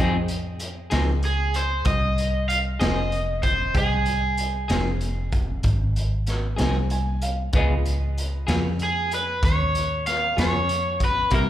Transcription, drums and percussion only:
0.28 closed hi-hat medium
0.59 closed hi-hat medium
0.91 snare medium
0.91 closed hi-hat medium
1.23 closed hi-hat soft
1.54 closed hi-hat soft
1.85 kick loud
1.85 closed hi-hat medium
2.18 closed hi-hat soft
2.49 closed hi-hat soft
2.80 snare loud
2.80 closed hi-hat medium
3.12 closed hi-hat soft
3.43 kick medium
3.43 closed hi-hat medium
3.75 kick loud
3.75 closed hi-hat medium
4.06 closed hi-hat medium
4.37 closed hi-hat medium
4.69 snare medium
4.69 closed hi-hat medium
5.01 closed hi-hat medium
5.32 kick medium
5.32 closed hi-hat medium
5.63 kick loud
5.63 closed hi-hat medium
5.96 closed hi-hat medium
6.27 snare soft
6.27 closed hi-hat soft
6.58 snare medium
6.58 closed hi-hat medium
6.90 closed hi-hat medium
7.22 closed hi-hat medium
7.53 kick loud
7.53 closed hi-hat medium
7.85 closed hi-hat soft
8.18 closed hi-hat soft
8.48 snare medium
8.48 closed hi-hat medium
8.79 closed hi-hat soft
9.11 closed hi-hat medium
9.43 kick loud
9.43 closed hi-hat medium
9.75 closed hi-hat medium
10.06 snare soft
10.06 closed hi-hat medium
10.38 snare medium
10.38 closed hi-hat medium
10.69 closed hi-hat medium
11.00 kick medium
11.00 closed hi-hat medium
11.30 kick medium
11.30 closed hi-hat medium

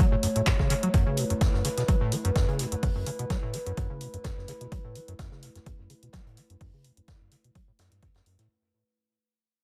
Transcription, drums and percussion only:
0.23 closed hi-hat medium
0.23 open hi-hat loud
0.36 closed hi-hat medium
0.46 kick loud
0.46 snare loud
0.46 clap loud
0.46 closed hi-hat medium
0.46 closed hi-hat soft
0.59 kick medium
0.59 snare soft
0.70 closed hi-hat medium
0.70 open hi-hat medium
0.83 closed hi-hat medium
0.94 kick loud
0.94 closed hi-hat medium
0.94 closed hi-hat soft
1.17 closed hi-hat medium
1.17 open hi-hat loud
1.30 closed hi-hat medium
1.41 kick loud
1.41 snare loud
1.41 closed hi-hat medium
1.41 closed hi-hat soft
1.54 snare soft
1.65 closed hi-hat medium
1.65 open hi-hat medium
1.78 snare soft
1.78 closed hi-hat medium
1.88 kick loud
1.88 closed hi-hat soft
1.88 closed hi-hat medium
2.12 closed hi-hat medium
2.12 open hi-hat loud
2.25 closed hi-hat medium
2.36 kick loud
2.36 snare loud
2.36 closed hi-hat medium
2.36 closed hi-hat soft
2.48 closed hi-hat soft
2.59 closed hi-hat medium
2.59 open hi-hat medium
2.72 closed hi-hat medium
2.83 kick loud
2.83 closed hi-hat soft
2.83 open hi-hat medium
3.06 closed hi-hat medium
3.06 open hi-hat loud
3.19 closed hi-hat medium
3.30 kick loud
3.30 snare loud
3.30 closed hi-hat soft
3.30 closed hi-hat medium
3.53 closed hi-hat medium
3.53 open hi-hat medium
3.67 closed hi-hat medium
3.77 kick loud
3.77 closed hi-hat medium
4.01 closed hi-hat medium
4.01 open hi-hat medium
4.14 closed hi-hat medium
4.24 kick loud
4.24 snare loud
4.24 closed hi-hat medium
4.38 snare soft
4.48 closed hi-hat medium
4.48 open hi-hat medium
4.61 closed hi-hat medium
4.72 kick loud
4.72 closed hi-hat medium
4.95 closed hi-hat medium
4.95 open hi-hat medium
5.08 closed hi-hat medium
5.19 kick loud
5.19 snare loud
5.19 closed hi-hat medium
5.32 snare soft
5.43 closed hi-hat medium
5.43 open hi-hat medium
5.55 snare soft
5.55 closed hi-hat medium
5.66 kick loud
5.66 closed hi-hat medium
5.90 closed hi-hat medium
5.90 open hi-hat medium
6.03 closed hi-hat medium
6.13 kick loud
6.13 snare loud
6.13 closed hi-hat medium
6.27 closed hi-hat soft
6.37 closed hi-hat medium
6.37 open hi-hat medium
6.50 closed hi-hat medium
6.61 kick loud
6.61 closed hi-hat medium
6.61 open hi-hat medium
6.84 closed hi-hat medium
6.84 open hi-hat loud
6.97 closed hi-hat medium
7.08 kick loud
7.08 snare loud
7.08 closed hi-hat medium
7.32 closed hi-hat medium
7.32 open hi-hat medium
7.44 closed hi-hat medium
7.55 kick loud
7.55 closed hi-hat medium
7.79 snare loud
7.79 closed hi-hat medium
7.79 open hi-hat medium
7.92 closed hi-hat medium
7.92 closed hi-hat soft
8.02 kick loud
8.02 closed hi-hat medium
8.14 snare medium
8.14 closed hi-hat medium
8.26 closed hi-hat soft
8.26 open hi-hat medium
8.39 closed hi-hat medium

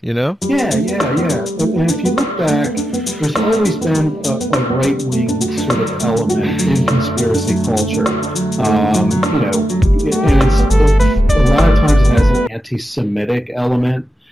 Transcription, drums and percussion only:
0.42 shaker soft
0.58 shaker soft
0.71 shaker medium
0.88 shaker soft
1.00 snare medium
1.00 shaker soft
1.17 shaker soft
1.30 shaker medium
1.46 shaker soft
1.59 shaker soft
1.89 shaker medium
2.06 shaker soft
2.18 snare medium
2.18 shaker soft
2.48 shaker medium
2.64 shaker soft
2.77 shaker soft
2.94 shaker soft
3.07 shaker medium
3.23 shaker soft
3.36 snare medium
3.36 shaker soft
3.53 shaker soft
3.65 shaker medium
3.82 shaker soft
3.95 shaker soft
4.24 shaker medium
4.41 shaker soft
4.53 snare medium
4.53 shaker soft
4.83 shaker medium
4.99 shaker soft
5.12 shaker soft
5.29 shaker soft
5.41 shaker medium
5.58 shaker soft
5.70 snare medium
5.70 shaker soft
5.87 shaker soft
6.00 shaker medium
6.17 shaker soft
6.30 shaker soft
6.59 shaker medium
6.75 shaker soft
6.88 snare medium
6.88 shaker soft
7.18 shaker medium
7.34 shaker soft
7.38 shaker soft
7.41 shaker soft
7.44 shaker soft
7.48 shaker soft
7.56 shaker soft
7.60 shaker soft
7.64 shaker soft
7.77 shaker medium
7.94 shaker soft
8.06 snare medium
8.06 shaker soft
8.23 shaker soft
8.36 shaker medium
8.52 shaker soft
8.65 shaker soft
8.94 shaker medium
9.11 shaker soft
9.23 snare medium
9.23 shaker soft
9.53 shaker medium
9.69 shaker soft
9.82 kick loud
9.82 shaker soft
9.99 shaker soft
10.12 shaker medium
10.28 kick medium
10.28 shaker soft
10.41 snare medium
10.41 shaker soft
10.58 shaker soft
10.71 shaker medium
10.87 shaker soft
11.00 shaker soft
11.29 kick medium
11.29 shaker medium
11.46 shaker soft
11.58 snare medium
11.58 shaker soft
11.88 shaker medium
12.05 shaker soft
12.17 kick loud
12.17 shaker soft
12.35 shaker soft

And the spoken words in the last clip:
You know? Yeah, yeah, yeah. And, and if you look back, there's always been a, a right wing sort of element in conspiracy culture. Um, you know, and it's it, a lot of times it has an anti-Semitic element.